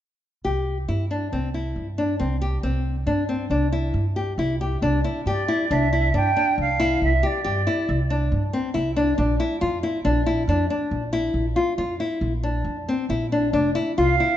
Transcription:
0.45 0.84 C2 medium
0.45 0.77 G4 medium
0.88 1.28 G2 medium
0.88 1.04 E4 soft
1.11 1.26 D4 soft
1.32 1.71 C2 medium
1.32 1.48 C4 medium
1.54 1.86 E4 soft
1.76 2.15 G2 medium
1.98 2.14 D4 soft
2.19 2.59 C2 medium
2.19 2.35 C4 medium
2.41 2.57 G4 medium
2.63 3.02 C2 medium
2.63 2.95 C4 medium
3.06 3.46 G2 medium
3.06 3.22 D4 medium
3.29 3.44 C4 medium
3.50 3.89 C2 medium
3.50 3.66 D4 medium
3.72 4.04 E4 soft
3.94 4.33 G2 medium
4.16 4.32 G4 soft
4.38 4.78 C2 medium
4.38 4.55 E4 soft
4.61 4.77 G4 medium
4.82 5.02 C2 medium
4.82 4.98 D4 medium
5.04 5.20 E4 medium
5.26 5.46 G2 medium
5.26 5.43 G4 medium
5.26 5.74 D5 medium
5.48 5.64 E4 medium
5.71 6.10 C2 medium
5.71 5.87 D4 medium
5.71 6.15 E5 medium
5.93 6.09 E4 soft
6.14 6.34 G2 medium
6.14 6.30 D4 medium
6.14 6.56 G5 medium
6.37 6.68 D4 medium
6.58 6.97 C2 medium
6.58 7.00 F5 medium
6.80 7.11 E4 medium
7.02 7.21 C2 medium
7.02 7.28 E5 medium
7.23 7.39 G4 medium
7.23 8.12 D5 medium
7.44 7.65 G2 medium
7.44 7.61 G4 medium
7.67 7.99 E4 medium
7.89 8.28 C2 medium
8.10 8.42 D4 medium
8.32 8.51 G2 medium
8.53 8.69 C4 medium
8.74 9.14 C2 medium
8.74 8.90 E4 medium
8.96 9.12 D4 medium
9.18 9.38 A#1 medium
9.18 9.34 D4 medium
9.40 9.56 E4 medium
9.61 9.81 F2 medium
9.61 9.77 F4 medium
9.83 9.99 E4 medium
10.05 10.44 A#1 medium
10.05 10.21 D4 medium
10.26 10.42 E4 medium
10.47 10.67 F2 medium
10.47 10.64 D4 medium
10.70 11.02 D4 medium
10.91 11.30 A#1 medium
11.13 11.45 E4 medium
11.34 11.54 A#1 medium
11.56 11.72 F4 medium
11.78 11.98 F2 medium
11.78 11.94 F4 medium
12.00 12.32 E4 medium
12.21 12.61 A#1 medium
12.43 12.76 D4 medium
12.64 12.85 F2 medium
12.88 13.04 C4 medium
13.09 13.49 A#1 medium
13.09 13.26 E4 medium
13.32 13.48 D4 medium
13.53 13.73 F1 medium
13.53 13.70 D4 medium
13.75 13.91 E4 medium
13.98 14.17 C2 medium
13.98 14.14 F4 medium
13.98 14.37 F5 medium
14.20 14.36 E4 medium

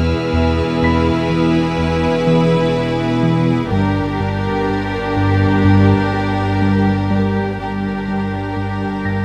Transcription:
0.00 3.68 E1 medium
0.00 0.14 E2 medium
0.00 3.68 E2 medium
0.00 3.68 E4 medium
0.00 3.68 G#4 medium
0.00 3.69 B4 medium
0.00 3.20 E6 soft
0.00 2.23 F6 soft
0.33 0.62 E2 medium
0.82 1.11 E2 medium
0.82 3.69 B5 soft
0.82 3.69 B6 medium
1.30 1.59 E2 medium
1.78 2.08 E2 medium
2.27 2.56 E3 medium
2.76 3.05 E3 medium
3.23 3.52 E3 medium
3.72 7.55 G1 medium
3.72 4.01 G2 medium
3.72 7.56 G2 medium
3.72 7.59 D4 medium
3.72 7.56 G4 medium
3.72 7.56 A#4 medium
4.20 4.49 G2 medium
4.69 4.98 G2 medium
5.17 5.46 G2 medium
5.64 5.94 G2 medium
6.13 6.42 G3 soft
6.62 6.91 G3 soft
7.10 7.40 G3 medium
7.59 9.25 G1 soft
7.59 7.88 G2 medium
7.59 9.25 G2 soft
7.59 9.25 D4 soft
7.59 9.25 G4 soft
7.59 9.25 A#4 soft
8.08 8.37 G2 soft
8.56 8.85 G2 soft
9.05 9.25 G2 medium
9.05 9.25 A#6 soft

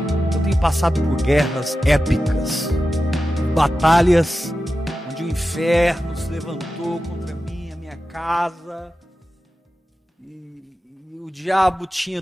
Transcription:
0.00 0.49 C3 medium
0.00 0.50 F3 medium
0.00 0.50 G3 medium
0.00 0.49 A3 medium
0.00 0.50 A3 medium
0.00 0.50 E4 medium
0.00 0.49 G4 medium
0.00 0.49 E5 medium
0.09 1.12 D#2 medium
0.09 closed hi-hat medium
0.32 closed hi-hat soft
0.32 cabasa medium
0.52 3.97 C4 medium
0.52 10.92 G4 medium
0.52 3.97 D#5 medium
0.52 kick loud
0.52 closed hi-hat medium
0.52 cabasa soft
0.75 closed hi-hat soft
0.75 cabasa soft
0.95 1.19 C3 medium
0.95 1.19 D#3 medium
0.95 1.19 G3 medium
0.95 1.20 A#3 medium
0.95 1.20 D#4 medium
0.95 closed hi-hat medium
1.19 1.36 C2 medium
1.19 closed hi-hat soft
1.19 cabasa medium
1.39 snare loud
1.39 closed hi-hat medium
1.39 cabasa soft
1.62 closed hi-hat soft
1.62 cabasa soft
1.83 2.02 D#2 medium
1.83 kick loud
1.83 closed hi-hat medium
2.06 2.65 C3 medium
2.06 2.65 D#3 medium
2.06 2.65 G3 medium
2.06 2.65 A#3 medium
2.06 2.65 D#4 medium
2.06 closed hi-hat soft
2.06 cabasa medium
2.26 kick loud
2.26 closed hi-hat medium
2.26 cabasa soft
2.50 snare soft
2.50 closed hi-hat soft
2.50 cabasa soft
2.69 2.89 D#2 loud
2.69 3.31 C3 medium
2.69 3.31 D#3 medium
2.69 3.31 G3 medium
2.69 3.31 A#3 medium
2.69 3.31 D#4 medium
2.69 kick medium
2.93 3.57 D#2 medium
2.93 closed hi-hat soft
2.93 cabasa medium
3.13 snare loud
3.13 closed hi-hat medium
3.13 cabasa soft
3.36 3.98 C3 medium
3.36 3.98 D#3 medium
3.36 3.98 G3 medium
3.36 3.98 A#3 medium
3.36 3.98 D#4 medium
3.36 closed hi-hat soft
3.36 cabasa soft
3.57 3.76 C2 loud
3.57 kick medium
3.57 closed hi-hat medium
3.80 3.96 A#1 loud
3.80 closed hi-hat soft
3.80 cabasa medium
4.00 4.19 F2 loud
4.00 7.44 A3 medium
4.00 7.45 E5 medium
4.00 kick loud
4.00 closed hi-hat medium
4.00 cabasa soft
4.23 snare soft
4.23 closed hi-hat soft
4.23 cabasa soft
4.43 4.67 C3 medium
4.43 4.67 F3 medium
4.43 4.67 G3 medium
4.43 4.67 A3 medium
4.43 4.68 E4 medium
4.43 closed hi-hat medium
4.67 4.83 C2 medium
4.67 closed hi-hat soft
4.67 cabasa medium
4.87 snare loud
4.87 closed hi-hat medium
4.87 cabasa soft
5.10 closed hi-hat soft
5.10 cabasa soft
5.30 5.49 F2 medium
5.30 kick loud
5.30 closed hi-hat medium
5.53 6.12 C3 medium
5.53 6.12 F3 medium
5.53 6.12 G3 medium
5.53 6.13 A3 medium
5.53 6.13 E4 medium
5.53 closed hi-hat soft
5.53 cabasa medium
5.74 muted fingered electric bass stroke soft
5.74 kick loud
5.74 closed hi-hat medium
5.74 cabasa soft
5.97 6.14 C2 medium
5.97 closed hi-hat soft
5.97 cabasa soft
6.17 6.36 F2 loud
6.17 6.78 C3 medium
6.17 6.78 F3 medium
6.17 6.78 G3 medium
6.17 6.79 A3 medium
6.17 6.79 E4 medium
6.17 kick medium
6.40 closed hi-hat soft
6.40 cabasa medium
6.61 snare loud
6.61 closed hi-hat medium
6.61 cabasa soft
6.84 7.45 C3 medium
6.84 7.45 F3 medium
6.84 7.46 G3 medium
6.84 7.46 A3 medium
6.84 7.46 E4 medium
6.84 closed hi-hat soft
6.84 cabasa soft
7.04 8.08 D#2 medium
7.04 closed hi-hat medium
7.27 closed hi-hat soft
7.27 cabasa medium
7.48 10.92 C4 medium
7.48 10.92 D#5 medium
7.48 kick loud
7.48 closed hi-hat loud
7.48 cabasa soft
7.71 closed hi-hat soft
7.71 cabasa soft
7.91 8.15 C3 medium
7.91 8.15 D#3 medium
7.91 8.15 G3 medium
7.91 8.15 A#3 medium
7.91 8.15 D#4 medium
7.91 closed hi-hat medium
8.14 8.31 C2 medium
8.14 closed hi-hat soft
8.14 cabasa medium
8.35 snare loud
8.35 closed hi-hat medium
8.35 cabasa soft
8.58 closed hi-hat soft
8.58 cabasa soft
8.78 8.97 D#2 medium
8.78 kick loud
8.78 closed hi-hat medium
9.01 9.60 C3 medium
9.01 9.60 D#3 medium
9.01 9.61 G3 medium
9.01 9.61 A#3 medium
9.01 9.61 D#4 loud
9.01 closed hi-hat soft
9.01 cabasa medium
9.22 kick loud
9.22 closed hi-hat loud
9.22 cabasa soft
9.45 snare soft
9.45 closed hi-hat soft
9.45 cabasa soft
9.65 10.26 C3 medium
9.65 10.26 D#3 medium
9.65 10.27 G3 medium
9.65 10.27 A#3 medium
9.65 10.27 D#4 medium
9.65 kick medium
9.65 closed hi-hat soft
9.88 10.05 A#1 medium
9.88 closed hi-hat soft
9.88 cabasa medium
10.09 snare loud
10.09 closed hi-hat loud
10.09 cabasa medium
10.32 10.93 C3 medium
10.32 10.93 D#3 medium
10.32 10.94 G3 medium
10.32 10.94 A#3 medium
10.32 10.94 D#4 medium
10.32 closed hi-hat soft
10.32 cabasa soft
10.52 10.71 A#1 medium
10.52 kick medium
10.52 closed hi-hat medium
10.75 closed hi-hat soft
10.75 cabasa medium

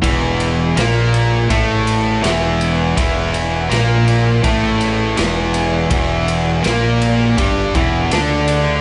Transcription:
0.02 0.73 E1 medium
0.02 0.75 E2 medium
0.02 0.75 E3 loud
0.02 kick loud
0.02 ride medium
0.40 ride medium
0.76 1.46 A#1 medium
0.76 1.49 A#2 medium
0.76 1.49 A#3 loud
0.76 snare loud
0.76 ride medium
1.14 ride medium
1.49 2.20 A1 medium
1.49 2.22 A2 medium
1.49 2.23 A3 loud
1.49 kick loud
1.49 ride medium
1.87 ride medium
2.22 2.93 E1 loud
2.22 2.94 E2 medium
2.22 2.96 E3 loud
2.22 snare loud
2.22 ride loud
2.61 ride medium
2.95 3.67 E1 loud
2.95 3.69 E2 medium
2.95 3.69 E3 loud
2.95 kick loud
2.95 ride medium
3.34 ride medium
3.70 4.40 A#1 loud
3.70 4.42 A#2 medium
3.70 4.43 A#3 medium
3.70 snare loud
3.70 ride medium
4.08 ride medium
4.43 5.14 A1 medium
4.43 5.16 A2 loud
4.43 5.16 A3 loud
4.43 kick loud
4.43 ride medium
4.81 ride medium
5.16 5.87 E1 loud
5.16 5.89 E2 medium
5.16 5.89 E3 loud
5.16 snare loud
5.16 ride medium
5.54 ride medium
5.90 6.60 E1 medium
5.90 6.63 E2 loud
5.90 6.63 E3 loud
5.90 kick loud
5.90 ride medium
6.28 ride medium
6.62 7.34 A#1 medium
6.62 7.35 A#2 medium
6.62 7.36 A#3 loud
6.62 snare loud
6.62 ride medium
7.02 ride medium
7.37 7.72 G1 medium
7.37 7.73 G2 medium
7.37 7.73 G3 loud
7.37 kick loud
7.37 ride medium
7.75 8.09 E1 medium
7.75 8.10 E2 medium
7.75 8.11 E3 loud
7.75 kick loud
7.75 ride medium
8.11 8.80 D2 medium
8.11 8.80 D3 medium
8.11 8.80 D4 loud
8.11 snare loud
8.11 ride loud
8.48 ride medium

